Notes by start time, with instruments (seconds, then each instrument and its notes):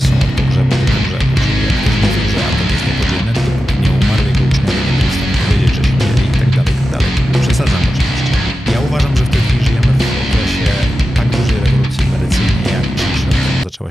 Already playing: picked electric bass C1, distorted electric guitar C2
0.04 kick, crash
0.21 picked electric bass C1, distorted electric guitar C2, kick
0.38 picked electric bass C1, distorted electric guitar C2, kick
0.71 picked electric bass C1, distorted electric guitar C2, snare, crash
0.87 picked electric bass G#1, distorted electric guitar G#2, kick
1.04 muted distorted electric guitar stroke, muted picked electric bass stroke
1.20 picked electric bass C1, distorted electric guitar C2, kick
1.37 picked electric bass G#1, distorted electric guitar G#2, kick, crash
1.69 picked electric bass G1, distorted electric guitar G2, kick
1.86 picked electric bass G#1, distorted electric guitar G#2, kick
2.02 snare, crash
2.35 picked electric bass C1, distorted electric guitar C2, snare
2.52 picked electric bass C#1, distorted electric guitar C#2, floor tom
2.69 picked electric bass C1, distorted electric guitar C2, kick, open hi-hat
3.03 picked electric bass C#1, distorted electric guitar C#2, kick
3.18 muted picked electric bass stroke, muted distorted electric guitar stroke
3.35 picked electric bass C1, distorted electric guitar C2, snare, open hi-hat
3.69 picked electric bass C1, distorted electric guitar C2, kick
3.85 picked electric bass C1, distorted electric guitar C2, kick
4.02 picked electric bass G#1, distorted electric guitar G#2, kick, open hi-hat
4.18 picked electric bass C1, distorted electric guitar C2, kick
4.35 picked electric bass C1, distorted electric guitar C2, kick
4.51 picked electric bass C1, distorted electric guitar C2, kick
4.67 picked electric bass C1, distorted electric guitar C2, snare, open hi-hat
5.01 picked electric bass F#1, distorted electric guitar F#2, kick
5.34 picked electric bass C1, distorted electric guitar C2, kick, open hi-hat
5.50 picked electric bass C1, distorted electric guitar C2, kick
5.67 picked electric bass C1, distorted electric guitar C2, kick
5.83 picked electric bass C1, distorted electric guitar C2, kick
5.99 picked electric bass C1, distorted electric guitar C2, snare, open hi-hat
6.17 picked electric bass C1, distorted electric guitar C2, kick
6.34 picked electric bass C1, distorted electric guitar C2, kick
6.49 muted picked electric bass stroke
6.53 muted distorted electric guitar stroke
6.66 picked electric bass C1, distorted electric guitar C2, kick, open hi-hat
7.00 picked electric bass F#1, distorted electric guitar F#2, kick
7.17 picked electric bass C1, distorted electric guitar C2, kick
7.33 picked electric bass C1, distorted electric guitar C2, snare, open hi-hat
7.50 picked electric bass C1, distorted electric guitar C2, kick
7.66 picked electric bass F1, distorted electric guitar F2, kick
7.83 picked electric bass C1, distorted electric guitar C2, kick
7.99 picked electric bass C1, distorted electric guitar C2, kick, open hi-hat
8.33 picked electric bass C#1, distorted electric guitar C#2, kick
8.49 muted distorted electric guitar stroke, muted picked electric bass stroke
8.66 picked electric bass C1, distorted electric guitar C2, snare, open hi-hat
8.99 picked electric bass C1, distorted electric guitar C2, kick
9.16 picked electric bass C1, distorted electric guitar C2, kick
9.33 picked electric bass G#1, distorted electric guitar G#2, kick, open hi-hat
9.49 picked electric bass C1, distorted electric guitar C2, kick
9.66 picked electric bass C1, distorted electric guitar C2, kick
9.83 picked electric bass C1, distorted electric guitar C2, kick
9.99 picked electric bass C1, distorted electric guitar C2, snare, open hi-hat
10.32 picked electric bass F#1, distorted electric guitar F#2, kick
10.66 picked electric bass C1, distorted electric guitar C2, kick, open hi-hat
10.82 picked electric bass C1, distorted electric guitar C2, kick
10.99 picked electric bass C1, distorted electric guitar C2, kick
11.16 picked electric bass C1, distorted electric guitar C2, kick
11.32 picked electric bass C1, distorted electric guitar C2, snare, open hi-hat
11.48 picked electric bass C1, distorted electric guitar C2, kick
11.65 picked electric bass C1, distorted electric guitar C2, kick
11.82 muted picked electric bass stroke, muted distorted electric guitar stroke
11.99 picked electric bass C1, distorted electric guitar C2, kick, open hi-hat
12.32 picked electric bass F#1, distorted electric guitar F#2, kick
12.49 picked electric bass C1, distorted electric guitar C2, kick
12.64 picked electric bass C1, distorted electric guitar C2, snare, open hi-hat
12.81 picked electric bass C1, distorted electric guitar C2
12.97 picked electric bass F1, distorted electric guitar F2, snare
13.14 picked electric bass C1, distorted electric guitar C2, floor tom
13.31 picked electric bass C1, distorted electric guitar C2, kick, open hi-hat, crash